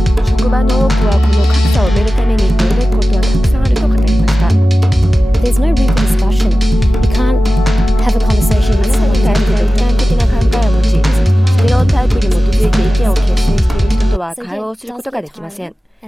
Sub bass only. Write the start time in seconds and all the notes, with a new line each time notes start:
Already playing: F1
0.14 E1
0.27 F#1
1.12 C#2
1.75 F#1
2.39 F#1
3.65 G#1
4.50 F#2
5.13 F#1
5.77 F#1
7.03 F#1
7.88 E1
8.51 F#1
9.15 F#1
10.41 G#1
11.26 F#2
11.89 F#1
12.53 F#1
13.79 F#1